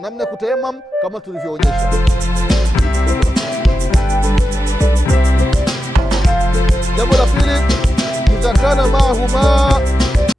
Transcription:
0.19 soft synth lead D5
0.48 soft synth lead C5
0.92 soft synth lead D5
1.34 soft synth lead E5
1.59 808-style bass F1, grand piano F3 F4, string section F3 F4 A4 C5, soft synth lead F5, kick
1.63 grand piano A4 C5, shaker
1.79 shaker
1.91 nylon-string guitar F4 A4 C5, shaker
2.07 soft synth lead C5, kick, shaker
2.21 shaker
2.36 shaker
2.49 808-style bass A1, nylon-string guitar F4 A4 C5, soft synth lead D5, snare, shaker
2.65 muted nylon-string guitar stroke, shaker
2.75 808-style bass C2, grand piano C3 C4, string section C3 C4 E4 G4, kick, shaker
2.80 grand piano G4 E5
2.94 muted nylon-string guitar stroke, shaker
3.07 nylon-string guitar E4 G4 C5, shaker
3.22 808-style bass C2, kick, shaker
3.36 soft synth lead E5, snare, shaker
3.52 shaker
3.65 808-style bass F1, nylon-string guitar E4 G4 C5, kick
3.80 shaker
3.90 808-style bass G1, grand piano G3 D4, string section G3, kick
3.94 string section D4 A4 B4, grand piano A4 B4, soft synth lead G5, shaker
4.09 shaker
4.22 nylon-string guitar D4 A4 B4, shaker
4.38 soft synth lead B4, kick, shaker
4.52 shaker
4.67 shaker
4.80 808-style bass B1, nylon-string guitar D4 A4 B4, soft synth lead D5, shaker
4.95 muted nylon-string guitar stroke, shaker
5.05 808-style bass C2, grand piano C3 C4, string section G4, shaker
5.09 string section C3 C4 E4, grand piano G4 E5, soft synth lead C5
5.24 muted nylon-string guitar stroke, shaker
5.38 nylon-string guitar E4 G4 C5, shaker
5.53 808-style bass C2, soft synth lead D5, kick, shaker
5.67 snare, shaker
5.83 shaker
5.95 808-style bass G1, nylon-string guitar E4 G4 C5, soft synth lead E5, kick, high timbale
6.11 snare, high timbale, shaker
6.21 808-style bass F1, grand piano F3 F4, soft synth lead F5, kick
6.25 string section F3 F4 A4 C5, grand piano A4 C5, shaker
6.40 shaker
6.53 nylon-string guitar F4 A4 C5, shaker
6.69 soft synth lead C5, kick, shaker
6.83 shaker
6.98 shaker
7.11 808-style bass A1, nylon-string guitar F4 A4 C5, soft synth lead D5, snare, shaker
7.26 muted nylon-string guitar stroke, shaker
7.36 grand piano C3 C4, string section C3 C4 E4 G4, shaker
7.40 808-style bass C2, grand piano G4 E5, kick
7.55 muted nylon-string guitar stroke, shaker
7.68 nylon-string guitar E4 G4 C5, snare, shaker
7.84 808-style bass C2, kick, shaker
7.98 soft synth lead E5, snare, shaker
8.13 shaker
8.26 808-style bass F1, nylon-string guitar E4 G4 C5, kick
8.42 shaker
8.52 808-style bass G1, grand piano G3 D4, string section G3 D4 A4 B4, soft synth lead G5, kick
8.56 grand piano A4 B4, shaker
8.71 shaker
8.84 nylon-string guitar D4 A4 B4, shaker
9.00 soft synth lead B4, kick, shaker
9.13 shaker
9.29 shaker
9.41 808-style bass B1, nylon-string guitar D4 A4 B4, soft synth lead D5, shaker
9.57 muted nylon-string guitar stroke, shaker
9.67 808-style bass C2, grand piano C3 C4, string section C3 C4 E4 G4, soft synth lead C5, kick, shaker
9.72 grand piano G4 E5
9.86 muted nylon-string guitar stroke, shaker
9.99 nylon-string guitar E4 G4 C5, snare, shaker
10.15 808-style bass C2, soft synth lead D5, kick, shaker
10.28 cross-stick, snare, shaker

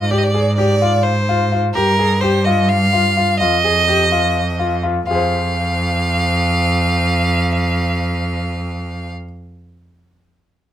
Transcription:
Already playing: cello G#2, violin D#5
0.10 grand piano G4, violin D5
0.18 violin D#5
0.23 violin D5
0.34 grand piano G#4
0.56 grand piano G4, violin D5
0.82 grand piano F4
1.03 violin C5
1.29 grand piano F4
1.52 grand piano F4
1.74 cello G2, grand piano G4, violin A#4
1.99 grand piano G#4
2.21 grand piano G4, violin C5
2.45 grand piano F4, violin D#5
2.69 violin F5
2.93 grand piano F4
3.17 grand piano F4
3.40 cello F2, grand piano F4, violin D#5
3.64 grand piano G#4
3.88 grand piano G4
4.12 grand piano F4
4.59 grand piano F4
4.83 grand piano F4
5.07 cello F2, grand piano F4 G#4, violin F5
5.15 grand piano C5 F5

